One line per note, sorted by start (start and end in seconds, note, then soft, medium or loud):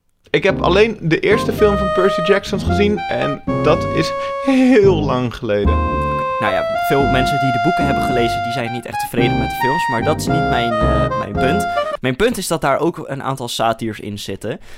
0.49 0.72 C2 medium
0.49 0.72 C3 medium
0.49 0.72 D#3 soft
0.49 0.72 A#3 soft
0.49 0.72 C4 soft
0.49 0.72 G4 medium
1.31 1.54 G1 medium
1.31 1.54 G2 medium
1.31 1.54 D#3 soft
1.31 1.54 A#3 soft
1.31 1.54 C4 soft
1.31 1.54 G4 medium
1.31 1.44 C5 medium
1.57 1.81 C2 soft
1.57 1.81 C3 soft
1.57 1.80 D#3 soft
1.57 1.81 G#3 soft
1.57 1.81 C4 soft
1.57 1.81 G#4 soft
1.57 2.36 D#5 medium
2.46 2.52 D2 soft
2.46 2.53 D2 soft
2.53 2.59 D#2 soft
2.53 2.60 D#2 soft
2.59 2.65 E2 medium
2.59 2.66 E2 medium
2.65 2.89 F2 medium
2.65 2.89 F3 medium
2.65 2.89 G#3 soft
2.65 2.89 C4 soft
2.65 2.89 G#4 medium
2.65 2.81 F5 medium
2.97 3.23 G5 medium
3.21 3.33 D#5 medium
3.47 3.70 C2 medium
3.47 3.70 C3 medium
3.47 3.70 F3 medium
3.47 3.70 G#3 soft
3.47 3.70 C4 soft
3.47 3.71 G#4 medium
3.47 4.52 C#5 medium
3.74 3.97 G1 soft
3.74 3.98 G1 soft
3.74 3.97 G2 soft
3.74 3.97 D#3 soft
3.74 3.97 A#3 soft
3.74 3.98 G4 soft
4.83 5.06 G#1 medium
4.83 5.06 G#2 medium
4.83 5.06 D#3 medium
4.83 5.06 G#3 soft
4.83 5.06 C4 soft
4.83 5.06 G#4 medium
5.63 5.87 D#1 medium
5.63 5.87 D#2 medium
5.63 5.87 D#3 medium
5.63 5.87 G#3 soft
5.63 5.87 C4 soft
5.63 5.87 G#4 medium
5.63 6.49 C5 medium
5.90 6.14 D2 soft
5.90 6.14 D3 soft
5.90 6.14 A3 soft
5.90 6.14 C4 soft
5.90 6.14 F#4 soft
6.47 6.74 E5 medium
6.74 8.60 F5 medium
6.99 7.22 G1 medium
6.99 7.23 G1 medium
6.99 7.23 G2 medium
6.99 7.22 D3 medium
6.99 7.23 G3 soft
6.99 7.22 B3 soft
6.99 7.23 F4 medium
7.80 8.04 D2 medium
7.80 8.04 D3 medium
7.80 8.04 G3 medium
7.80 8.04 B3 medium
7.80 8.04 F4 medium
8.08 8.31 G1 soft
8.08 8.32 G1 soft
8.08 8.31 G2 soft
8.08 8.31 D3 soft
8.08 8.31 G3 soft
8.08 8.31 B3 soft
8.08 8.32 F4 soft
8.66 8.78 G5 medium
8.93 9.05 G#5 medium
9.18 9.41 C2 medium
9.18 9.41 C3 medium
9.18 9.40 D#3 medium
9.18 9.40 A#3 medium
9.18 9.41 C4 medium
9.18 9.40 G4 medium
9.18 9.61 G5 medium
9.61 9.97 A#5 medium
9.99 10.22 G1 soft
9.99 10.22 G1 medium
9.99 10.22 G2 soft
9.99 10.22 D#3 soft
9.99 10.22 A#3 soft
9.99 10.22 C4 soft
9.99 10.22 G4 soft
9.99 10.13 G5 medium
10.26 10.49 C2 medium
10.26 10.49 C3 medium
10.26 10.49 D#3 medium
10.26 10.49 G#3 soft
10.26 10.49 C4 medium
10.26 10.49 G#4 medium
10.26 10.69 F5 medium
10.71 11.07 D#5 medium
10.81 11.03 C2 medium
10.81 11.04 C3 medium
10.81 11.03 D#3 medium
10.81 11.03 G#3 medium
10.81 11.03 C4 medium
10.81 11.03 G#4 medium
11.10 11.22 C5 medium
11.34 11.57 F2 medium
11.34 11.57 F3 medium
11.34 11.57 G#3 medium
11.34 11.57 C4 medium
11.34 11.57 G#4 medium
11.34 11.78 F5 medium
11.76 11.82 D5 medium
11.85 11.90 D#5 medium
11.92 11.95 D5 medium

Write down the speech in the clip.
Ik heb alleen de eerste film van Percy Jackson gezien en dat is heel lang geleden. Oké. Nou ja, veel mensen die de boeken hebben gelezen, die zijn niet echt tevreden met de films. Maar dat is niet mijn, eh, mijn punt. Mijn punt is dat daar ook een aantal satirs in zitten.